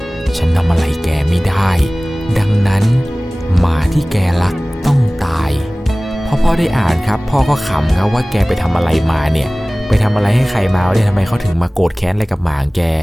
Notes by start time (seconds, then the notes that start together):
Already playing: E2 B2 G#3 B3 E4 G#4 C#5
0.00 D#4
0.26 E2 B3 B4, kick, closed hi-hat
0.52 G#4
0.76 B3 G#4 B4, snare, closed hi-hat
1.02 D#4
1.27 D#2 B3, closed hi-hat
1.52 D#4
1.57 B4
1.78 E2 C#3 E3 B3, kick, closed hi-hat
2.03 C#4
2.29 B3, closed hi-hat
2.54 E2 G#4
2.80 B3 E4, snare, closed hi-hat
3.05 C#4
3.31 E2 B3, closed hi-hat
3.56 C#4, kick, snare
3.81 E3 E4, kick, closed hi-hat
4.07 C#4
4.32 E2 B3 G#4, closed hi-hat
4.58 G#4
4.83 B3, snare, closed hi-hat
4.87 B3
5.08 C#4
5.33 G#2 B3 E4, closed hi-hat
5.60 C#4
5.86 A2 C3 A3 F#4 E5, kick, closed hi-hat
6.11 E4
6.36 C4 E4, closed hi-hat
6.62 A2 F#4 E5
6.88 C4 F#4 F#5, snare, closed hi-hat
7.13 E4
7.38 A2 C4 E4 E5, kick, closed hi-hat
7.63 E4, snare
7.80 D#5
7.89 A3 F#4 G#5, kick, closed hi-hat
8.15 E4
8.40 A2 C4 C5 F#5, kick, closed hi-hat
8.66 F#4
8.91 C4 E4 E5, snare, closed hi-hat
9.17 E4
9.42 A2 C4 F#4, closed hi-hat
9.68 E4 D#5
9.93 B2 D#3 B3 F#4, kick, closed hi-hat
10.18 D#4
10.43 B3 F#4, closed hi-hat
10.69 B2 F#4
10.94 F#3 B4, snare, closed hi-hat
11.21 D#4
11.45 B2 B3 F#4, closed hi-hat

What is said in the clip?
ฉันทำอะไรแกไม่ได้ดังนั้นหมาที่แกรักต้องตายพอพ่อได้อ่านครับ พ่อก็ขำครับว่าแกไปทำอะไรมาเนี่ยไปทำอะไรให้ใครมาเนี่ยทำไมเขาถึงมาโกรธแค้นอะไรกับหมาแก